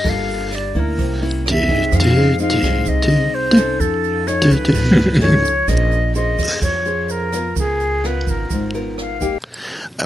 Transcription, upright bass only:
\new Staff \with { instrumentName = "Upright bass" } { \clef bass \time 4/4 \key f \minor \tempo 4 = 128 g,,4. d,8 c,2 | f,4. c,8 c,2 | f,4. cis,8 cis,2 | bes,,4. f,8 f,2 |
des,4. aes,,8 aes,,2 | }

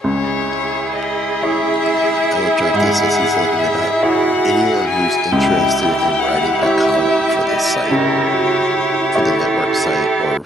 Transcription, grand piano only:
\new Staff \with { instrumentName = "Grand piano" } { \time 12/8 \key cis \minor \tempo 4. = 46 cis,4. <e' gis' cis''>4. gis,4. <e' gis' cis''>4. | cis,4. <e' g' cis''>4. cis4. <e' g' cis''>4. | }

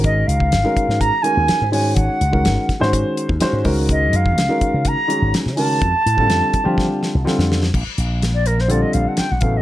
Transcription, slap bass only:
\new Staff \with { instrumentName = "Slap bass" } { \clef bass \time 4/4 \key f \dorian \tempo 4 = 125 aes,,8 des,8 aes,,16 r8 aes,8 r8 ees,16 r16 aes,8. | aes,,16 r16 des,8 aes,,16 r8 aes,8 r8 ees,16 r16 aes,16 des,8~ | des,8 ges,8 des,16 r8 des8 r8 aes,,16 r16 des8. | f,16 r16 a,8 f,16 r8 f8 r8 c,16 r16 f,8. |
\key bes \major bes,,16 r16 bes,,2 bes,,16 r8 bes,,16 a,,8 | }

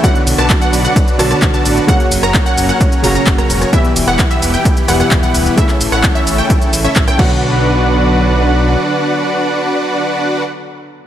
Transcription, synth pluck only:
\new Staff \with { instrumentName = "Synth pluck" } { \time 4/4 \key b \minor \tempo 4 = 130 fis''8 r16 a''8 fis''8 fis''8. a''16 a''8 a''8. | fis''8 r16 ais''8 fis''8 fis''8. ais''16 ais''8 ais''8. | e''8 r16 fis''8 e''8 g''8. fis''16 fis''8 fis''8. | e''8 r16 fis''8 e''8 g''8. r16 e''8 g''16 fis''8~ |
fis''1~ | fis''1 | }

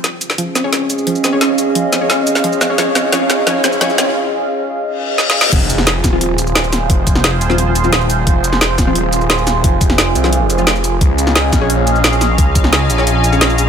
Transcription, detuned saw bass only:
\new Staff \with { instrumentName = "Detuned saw bass" } { \clef bass \time 4/4 \key f \minor \tempo 4 = 175 r1 | r1 | r1 | r1 |
f,,4. ees,,2~ ees,,8 | f,,4. ees,,2~ ees,,8 | f,,4. ees,,2~ ees,,8 | f,,4. c,4 f,,4. |
des,4. bes,,2~ bes,,8 | des,4. bes,,2~ bes,,8 | }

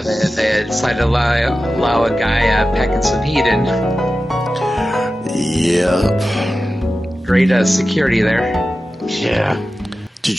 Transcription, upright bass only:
\new Staff \with { instrumentName = "Upright bass" } { \clef bass \time 4/4 \key e \lydian \tempo 4 = 191 dis,4. gis,,4 bis,,8 cis,4~ | cis,4. gis,,4. fis,,4~ | fis,,4. cis,4. b,,4~ | b,,4. b,4. a,4~ |
a,4. a,4 a,8 gis,4~ | gis,4. dis,4. fis,4~ | fis,4. b,,4 dis,8 e,4~ | e,4. gis,4. gis,4 | }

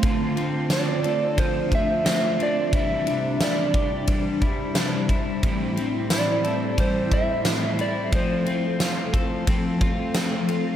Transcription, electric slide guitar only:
\new Staff \with { instrumentName = "Electric slide guitar" } { \time 4/4 \key c \major \tempo 4 = 89 r4 d''4 c''8 e''4 d''8 | e''4 d''4. r4. | r4 d''4 c''8 e''4 d''8 | c''2. r4 | }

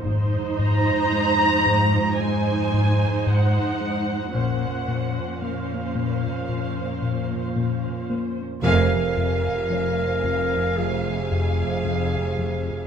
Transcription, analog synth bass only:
\new Staff \with { instrumentName = "Analog synth bass" } { \clef bass \time 4/4 \key f \phrygian \tempo 4 = 56 aes,8 aes,8 aes8 aes,8 aes,8 aes,8 aes,8 aes8 | bes,8 bes,8 bes8 bes,8 bes,8 bes,8 bes,8 bes8 | f,8 f,8 f8 f,8 f8 f,8 f,8 f,8 | }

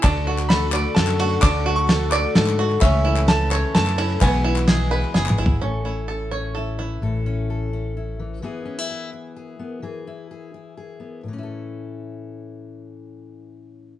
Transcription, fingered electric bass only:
\new Staff \with { instrumentName = "Fingered electric bass" } { \clef bass \time 3/4 \key a \major \tempo 4 = 128 d,2 fis,4 | d,2 gis,4 | cis,2 fis,4 | b,,2 fis,,8 gis,,8 |
a,,2. | a,,2. | r2. | r2. |
r2. | r2. | }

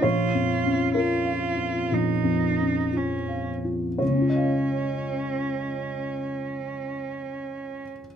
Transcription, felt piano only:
\new Staff \with { instrumentName = "Felt piano" } { \time 4/4 \key des \major \tempo 4 = 57 << { des''4 bes'2 r4 | <des, des des' f' des'' ees'' f''>1 | } \\ { \tuplet 3/2 { bes,,8 f,8 des'8 f'8 f''8 f'8 bes,,8 f,8 des'8 f'8 f''8 f'8 } | r1 | } >> }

